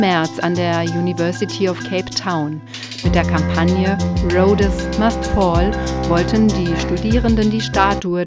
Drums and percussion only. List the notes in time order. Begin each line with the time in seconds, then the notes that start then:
0.11 cabasa
0.24 cabasa
0.41 cabasa, claves
0.55 cabasa
0.73 cabasa
0.86 cabasa, claves
1.18 cabasa
1.35 cabasa, claves
1.49 cabasa
1.67 cabasa
1.80 cabasa, claves
1.98 cabasa
2.12 cabasa
2.29 cabasa, claves
2.74 closed hi-hat
2.83 closed hi-hat
2.91 closed hi-hat
2.98 closed hi-hat
3.05 kick, closed hi-hat
3.15 cabasa
3.23 cabasa
3.37 cabasa, claves
3.54 closed hi-hat, cabasa
3.68 closed hi-hat, cabasa
3.85 cabasa, claves
4.00 cabasa
4.16 kick, closed hi-hat, cabasa
4.30 finger snap, closed hi-hat, cabasa, claves
4.48 cabasa
4.61 kick, cabasa
4.79 closed hi-hat, cabasa, claves
4.93 closed hi-hat, cabasa
5.10 closed hi-hat, cabasa
5.23 cabasa, claves
5.41 closed hi-hat, cabasa
5.55 kick, closed hi-hat, cabasa
5.72 cabasa, claves
5.86 cabasa
6.03 closed hi-hat, cabasa
6.17 closed hi-hat, cabasa, claves
6.35 cabasa
6.49 cabasa
6.66 closed hi-hat, claves
6.79 finger snap, closed hi-hat, cabasa
6.97 closed hi-hat, cabasa
7.10 kick, cabasa, claves
7.28 kick, closed hi-hat, cabasa
7.42 closed hi-hat, cabasa
7.60 closed hi-hat, cabasa, claves
7.74 cabasa
7.91 closed hi-hat, cabasa